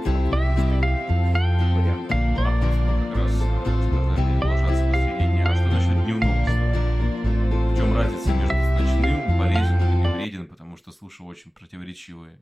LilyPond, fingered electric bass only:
\new Staff \with { instrumentName = "Fingered electric bass" } { \clef bass \time 4/4 \key f \major \tempo 4 = 117 c,8 c,4. f,2 | bes,,8 bes,,4. a,,4 a,,8 c,8 | c,8 c,4. f,2 | bes,,8 bes,,4. a,,2 |
c,8 c,4. f,2 | }